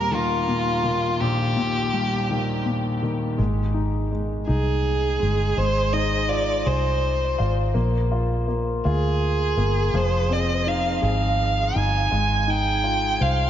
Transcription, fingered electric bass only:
3.39 4.44 G#1 medium
4.49 5.17 C2 medium
5.22 5.56 G1 medium
5.57 6.62 G#1 medium
6.66 7.35 C2 medium
7.39 7.74 G#1 medium
7.75 8.80 A#1 medium
8.85 9.54 D2 medium
9.57 9.91 G1 medium
9.93 10.98 F1 medium
11.03 11.71 G#1 medium
11.76 12.10 G1 medium
12.12 13.17 G#1 medium
13.21 13.49 C2 medium

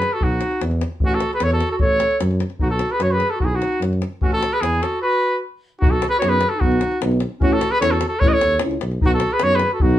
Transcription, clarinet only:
0.00 0.15 G#4 medium
0.14 0.24 F#4 medium
0.23 0.62 D#4 medium
1.05 1.15 C#4 medium
1.14 1.32 F#4 medium
1.33 1.43 G#4 medium
1.42 1.50 A4 medium
1.51 1.70 F#4 medium
1.72 1.76 F#4 medium
1.81 2.18 A4 medium
2.60 2.70 D#4 medium
2.72 2.95 F#4 medium
2.93 3.02 G#4 medium
3.00 3.17 F#4 medium
3.15 3.36 G#4 medium
3.34 3.42 F#4 medium
3.42 3.46 D#4 medium
3.42 3.56 E4 medium
3.54 3.81 D#4 medium
4.22 4.31 C#4 medium
4.36 4.55 F#4 medium
4.53 4.63 G#4 medium
4.62 4.83 E4 medium
4.82 5.01 F#4 medium
5.03 5.39 F#4 medium
5.80 5.92 D#4 medium
5.90 6.08 F#4 medium
6.09 6.17 G#4 medium
6.17 6.28 F#4 medium
6.26 6.51 G#4 medium
6.49 6.56 F#4 medium
6.55 6.98 D#4 medium
7.40 7.55 C#4 medium
7.54 7.72 F#4 medium
7.71 7.79 G#4 medium
7.79 7.91 A4 medium
7.90 8.07 F#4 medium
8.08 8.17 F#4 medium
8.16 8.28 A4 medium
8.26 8.34 B4 medium
8.32 8.60 A4 medium
9.02 9.07 D#4 medium
9.16 9.33 F#4 medium
9.32 9.44 G#4 medium
9.43 9.55 F#4 medium
9.53 9.71 G#4 medium
9.72 9.82 F#4 medium
9.81 9.98 D#4 medium

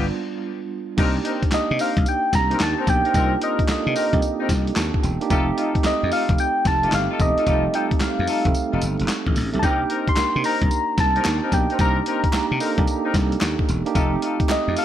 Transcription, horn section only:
0.98 1.16 C4 medium
0.98 1.16 D#4 medium
0.98 1.16 A#4 loud
1.25 1.43 C4 medium
1.25 1.43 D#4 medium
1.25 1.43 A#4 medium
1.79 1.97 C4 medium
1.79 1.97 D#4 medium
1.79 1.97 A#4 medium
2.51 2.60 C4 medium
2.51 2.60 D#4 medium
2.51 2.60 A#4 medium
2.78 2.87 C4 medium
2.78 2.87 D#4 medium
2.78 2.87 A#4 medium
3.05 3.13 C4 medium
3.05 3.13 D#4 medium
3.05 3.14 A#4 medium
3.14 3.32 C4 loud
3.14 3.32 D#4 medium
3.14 3.32 A#4 loud
3.41 3.59 C4 medium
3.41 3.59 D#4 medium
3.41 3.59 A#4 medium
3.95 4.13 C4 medium
3.95 4.13 D#4 medium
3.95 4.13 A#4 medium
4.40 4.49 C4 medium
4.40 4.49 D#4 medium
4.40 4.49 A#4 medium
5.30 5.48 D#4 loud
5.30 5.48 F4 medium
5.30 5.48 A4 loud
5.57 5.75 D#4 medium
5.57 5.75 F4 medium
5.57 5.75 A4 medium
6.11 6.29 D#4 medium
6.11 6.29 F4 medium
6.11 6.29 A4 medium
6.83 6.92 D#4 medium
6.83 6.93 F4 medium
6.83 6.93 A4 medium
7.10 7.19 D#4 medium
7.10 7.20 F4 medium
7.10 7.20 A4 medium
7.37 7.45 D#4 medium
7.37 7.46 F4 medium
7.37 7.46 A4 medium
7.47 7.64 D#4 medium
7.47 7.64 F4 medium
7.47 7.64 A4 loud
7.74 7.91 D#4 medium
7.74 7.91 F4 medium
7.74 7.92 A4 medium
8.28 8.45 D#4 medium
8.28 8.45 F4 medium
8.28 8.45 A4 medium
8.72 8.82 D#4 medium
8.72 8.82 F4 medium
8.72 8.82 A4 medium
9.62 9.80 C4 loud
9.62 9.80 D#4 medium
9.62 9.81 A#4 loud
9.90 10.07 C4 medium
9.90 10.07 D#4 medium
9.90 10.08 A#4 medium
10.44 10.61 C4 medium
10.44 10.62 D#4 medium
10.44 10.62 A#4 medium
11.16 11.25 C4 medium
11.16 11.25 D#4 medium
11.16 11.25 A#4 medium
11.43 11.52 C4 medium
11.43 11.52 D#4 medium
11.43 11.52 A#4 medium
11.70 11.78 C4 medium
11.70 11.78 D#4 medium
11.70 11.79 A#4 medium
11.79 11.97 C4 loud
11.79 11.97 D#4 medium
11.79 11.97 A#4 loud
12.06 12.24 C4 medium
12.06 12.24 D#4 medium
12.06 12.24 A#4 medium
12.60 12.78 C4 medium
12.60 12.78 D#4 medium
12.60 12.78 A#4 medium
13.05 13.14 C4 medium
13.05 13.14 D#4 medium
13.05 13.14 A#4 medium
13.95 14.13 D#4 medium
13.95 14.13 F4 medium
13.95 14.13 A4 loud
14.22 14.40 D#4 medium
14.22 14.40 F4 medium
14.22 14.40 A4 medium
14.76 14.84 D#4 medium
14.76 14.84 F4 medium
14.76 14.84 A4 medium

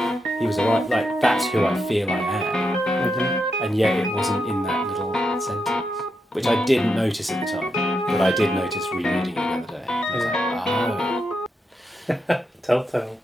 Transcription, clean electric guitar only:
0.00 0.15 B3 loud
0.00 0.12 F4 loud
0.00 0.11 A#4 loud
0.12 muted clean electric guitar stroke soft
0.25 muted clean electric guitar stroke soft
0.45 muted clean electric guitar stroke soft
0.58 0.80 B3 medium
0.58 0.78 F4 medium
0.58 0.77 A#4 loud
0.78 muted clean electric guitar stroke soft
1.10 muted clean electric guitar stroke soft
1.23 1.45 B3 medium
1.23 1.42 F4 medium
1.23 1.42 B4 medium
1.43 muted clean electric guitar stroke soft
1.56 1.79 F#3 medium
1.56 1.76 C4 medium
1.56 1.75 F4 medium
1.76 muted clean electric guitar stroke soft
1.89 muted clean electric guitar stroke soft
2.08 2.21 F#3 medium
2.08 2.21 C4 medium
2.08 2.20 F#4 medium
2.41 muted clean electric guitar stroke medium
2.54 2.76 F#3 medium
2.54 2.74 C4 medium
2.54 2.73 F4 loud
2.74 muted clean electric guitar stroke medium
2.86 3.08 F#3 medium
2.86 3.06 C4 medium
2.86 3.06 F#4 medium
3.06 muted clean electric guitar stroke medium
3.19 3.37 F#3 medium
3.19 3.38 C4 medium
3.19 3.37 F4 medium
3.38 muted clean electric guitar stroke soft
3.71 muted clean electric guitar stroke soft
3.84 4.06 F#3 medium
3.84 4.03 C4 medium
3.84 4.03 F#4 loud
4.04 muted clean electric guitar stroke soft
4.17 4.39 B3 medium
4.17 4.36 F4 medium
4.17 4.35 A#4 medium
4.37 muted clean electric guitar stroke medium
4.49 muted clean electric guitar stroke soft
4.69 4.82 B3 medium
4.69 4.81 F4 medium
4.69 4.81 B4 medium
5.01 muted clean electric guitar stroke soft
5.14 5.36 B3 medium
5.14 5.34 F4 medium
5.14 5.33 A#4 loud
5.34 muted clean electric guitar stroke soft
5.47 muted clean electric guitar stroke soft
5.66 5.79 B3 medium
5.66 5.79 F4 medium
5.66 5.79 A#4 medium
5.80 muted clean electric guitar stroke soft
5.99 muted clean electric guitar stroke soft
6.32 muted clean electric guitar stroke soft
6.44 6.66 B3 medium
6.44 6.64 F4 medium
6.44 6.64 B4 medium
6.64 muted clean electric guitar stroke soft
6.77 6.99 F#3 medium
6.77 6.97 C4 medium
6.77 6.96 F4 medium
6.97 muted clean electric guitar stroke medium
7.10 muted clean electric guitar stroke soft
7.29 7.42 F#3 medium
7.29 7.41 C4 medium
7.29 7.41 F#4 medium
7.62 muted clean electric guitar stroke soft
7.76 7.97 F#3 medium
7.76 7.95 C4 medium
7.76 7.94 F4 medium
7.95 muted clean electric guitar stroke medium
8.08 8.29 F#3 medium
8.08 8.27 C4 medium
8.08 8.27 F#4 medium
8.27 muted clean electric guitar stroke medium
8.40 8.58 F#3 medium
8.40 8.58 C4 medium
8.40 8.59 F4 medium
8.91 muted clean electric guitar stroke soft
9.04 9.27 F#3 medium
9.04 9.24 C4 medium
9.04 9.23 F#4 medium
9.24 muted clean electric guitar stroke soft
9.36 9.59 B3 medium
9.36 9.55 F4 loud
9.36 9.55 A#4 medium
9.56 muted clean electric guitar stroke soft
9.69 muted clean electric guitar stroke medium
9.88 10.01 B3 medium
9.88 10.01 F4 medium
9.88 10.01 B4 medium
10.21 muted clean electric guitar stroke medium
10.33 10.56 B3 medium
10.33 10.52 F4 medium
10.33 10.52 A#4 loud
10.53 muted clean electric guitar stroke soft
10.66 10.88 B3 medium
10.66 10.85 F4 medium
10.66 10.85 B4 medium
10.86 muted clean electric guitar stroke soft
10.99 11.17 B3 medium
10.99 11.17 F4 medium
10.99 11.17 A#4 medium
11.18 muted clean electric guitar stroke soft

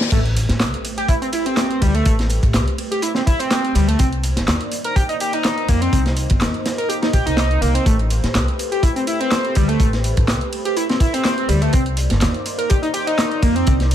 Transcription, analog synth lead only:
0.12 0.18 A3 loud
0.98 1.08 G4 medium
1.09 1.15 E4 loud
1.22 1.27 C4 medium
1.33 1.45 E4 medium
1.46 1.80 C4 loud
1.81 1.94 G3 loud
1.95 2.04 A3 loud
2.05 2.11 A3 loud
2.91 3.02 G4 medium
3.02 3.08 E4 loud
3.15 3.20 C4 medium
3.26 3.39 E4 medium
3.39 3.74 C4 loud
3.75 3.87 G3 loud
3.88 3.98 A3 loud
3.99 4.05 C4 loud
4.85 4.95 A#4 medium
4.96 5.02 G4 loud
5.09 5.14 D#4 medium
5.21 5.33 G4 medium
5.34 5.67 D#4 loud
5.69 5.81 A#3 loud
5.81 5.91 C4 loud
5.92 5.98 C4 loud
6.78 6.88 A#4 medium
6.89 6.95 G4 loud
7.02 7.07 D#4 medium
7.13 7.25 G4 medium
7.26 7.61 D#4 loud
7.61 7.74 A#3 loud
7.75 7.85 C4 loud
7.86 7.92 A3 loud
8.72 8.82 G4 medium
8.83 8.89 E4 loud
8.96 9.01 C4 medium
9.07 9.20 E4 medium
9.20 9.54 C4 loud
9.56 9.68 G3 loud
9.68 9.78 A3 loud
9.80 9.86 A3 loud
10.65 10.76 G4 medium
10.77 10.82 E4 loud
10.89 10.94 C4 medium
11.01 11.13 E4 medium
11.14 11.48 C4 loud
11.49 11.61 G3 loud
11.62 11.72 A3 loud
11.73 11.79 C4 loud
12.58 12.69 A#4 medium
12.70 12.76 G4 loud
12.82 12.88 D#4 medium
12.94 13.06 G4 medium
13.07 13.41 D#4 loud
13.43 13.55 A#3 loud
13.56 13.66 C4 loud
13.67 13.73 C4 loud

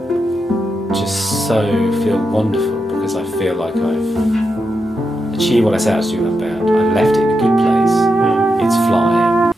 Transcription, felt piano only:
0.00 0.86 F2 medium
0.00 0.92 C3 soft
0.00 0.49 G3 soft
0.00 0.92 C4 soft
0.00 0.09 F4 soft
0.09 0.88 F4 soft
0.49 0.89 G3 soft
0.90 4.10 G2 medium
1.31 2.89 D3 soft
1.71 3.29 A#3 soft
2.12 2.91 D4 soft
2.52 3.31 G4 medium
2.93 4.11 D4 soft
3.33 4.12 G4 soft
3.74 4.13 A#3 soft
4.15 7.37 D2 soft
4.56 6.14 A2 soft
4.97 6.55 D3 soft
5.38 6.16 F3 soft
5.77 6.59 A3 medium
6.18 7.36 F3 soft
6.60 7.38 A3 soft
7.01 7.40 D3 soft
7.41 8.60 A#2 medium
7.82 9.01 F3 soft
8.22 9.41 D4 soft
8.61 9.52 A#2 soft
9.02 9.52 F3 medium
9.43 9.52 D4 soft

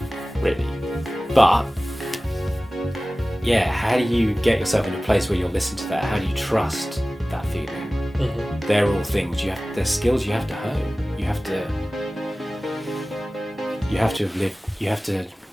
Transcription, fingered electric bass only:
0.35 0.50 C2 medium
0.59 0.82 C#2 loud
0.95 1.02 D#2 medium
1.30 1.45 C#2 medium
1.53 1.68 C#2 loud
2.24 2.62 F#1 loud
2.84 2.91 F#1 medium
3.19 3.34 G#1 medium
3.42 3.57 F#1 loud
3.66 3.81 F1 medium
4.13 4.28 F1 medium
4.37 4.60 F#1 loud
4.73 4.80 G#1 medium
5.08 5.23 A#1 medium
5.31 5.46 F#1 loud
6.02 6.17 C2 medium
6.26 6.49 C#2 medium
6.62 6.69 D#2 medium
6.97 7.12 C#2 medium
7.20 7.35 A#1 loud
7.44 7.59 G#1 medium
7.91 8.06 C2 medium
8.15 8.38 C#2 loud
8.51 8.58 D#2 medium
8.86 9.01 C#2 medium
9.09 9.24 C#2 loud
9.80 10.18 G#1 medium
10.40 10.47 G#1 medium
10.75 10.90 C2 medium
10.98 11.13 A#1 loud
11.22 11.37 G#1 medium
11.69 11.84 F#1 medium
13.82 14.05 A#1 loud

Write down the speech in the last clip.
really. But yeah, how do you get yourself in a place where you'll listen to that? How do you trust that feeling? Mm-hmm. they're all things you have they're skills you have to hone you have to you have to have lived you have to